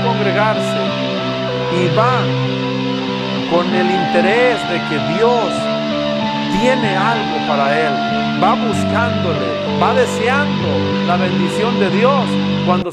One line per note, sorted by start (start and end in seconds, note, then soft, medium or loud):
0.00 0.54 C3 medium
0.00 0.55 G3 medium
0.00 0.57 C4 medium
0.00 0.88 E5 loud
0.54 1.17 C3 medium
0.54 0.89 G3 medium
0.54 0.86 C4 medium
0.87 1.19 G3 soft
0.87 1.20 C4 medium
0.87 1.19 D5 medium
1.18 1.79 C3 medium
1.18 1.82 G3 medium
1.18 1.83 C4 medium
1.18 1.50 E5 medium
1.48 3.38 B4 medium
1.81 2.44 C3 medium
1.81 2.14 G3 medium
1.81 2.11 C4 medium
2.12 3.06 G3 medium
2.12 3.08 C4 medium
3.06 3.68 C3 medium
3.06 3.40 G3 medium
3.06 3.37 C4 medium
3.38 3.70 G3 medium
3.38 3.68 C4 medium
3.69 4.31 D3 medium
3.69 4.33 A3 medium
3.69 4.35 D4 medium
3.69 4.36 G5 loud
4.32 5.57 D3 medium
4.32 4.67 A3 medium
4.32 4.64 D4 medium
4.32 4.99 F5 loud
4.64 5.59 A3 medium
4.64 5.61 D4 medium
4.97 5.93 E5 loud
5.58 6.20 D3 medium
5.58 5.91 A3 medium
5.58 5.89 D4 medium
5.89 6.22 A3 medium
5.89 6.24 D4 medium
5.89 6.20 D5 loud
6.21 6.82 D3 medium
6.21 6.84 A3 medium
6.21 6.85 A5 loud
6.25 6.87 D4 medium
6.83 7.47 D3 medium
6.83 7.17 A3 medium
6.83 7.14 D4 medium
6.83 7.49 G5 loud
7.15 8.10 A3 medium
7.15 8.12 D4 medium
7.47 8.44 F5 loud
8.08 8.70 D3 medium
8.08 8.43 A3 medium
8.08 8.40 D4 medium
8.40 8.72 A3 medium
8.40 11.90 D4 medium
8.40 8.72 E5 loud
8.71 9.34 G2 medium
8.71 9.36 D3 medium
8.71 9.38 G3 loud
8.71 9.37 E5 loud
9.34 10.60 G2 medium
9.34 9.68 D3 medium
9.34 9.66 G3 medium
9.34 9.68 D5 medium
9.66 10.61 D3 medium
9.66 10.63 G3 medium
9.66 10.00 A4 medium
9.98 12.82 B4 loud
10.60 11.21 G2 medium
10.60 10.93 D3 medium
10.60 10.91 G3 medium
10.91 11.23 D3 medium
10.91 11.25 G3 medium
11.23 11.84 G2 loud
11.23 11.86 D3 medium
11.23 11.88 G3 medium
11.85 12.49 G2 medium
11.85 12.19 D3 medium
11.85 12.15 G3 medium
12.17 12.82 D3 medium
12.17 12.82 G3 medium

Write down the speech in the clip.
congregarse y va con el interés de que Dios tiene algo para él. Va buscándole, va deseando la bendición de Dios cuando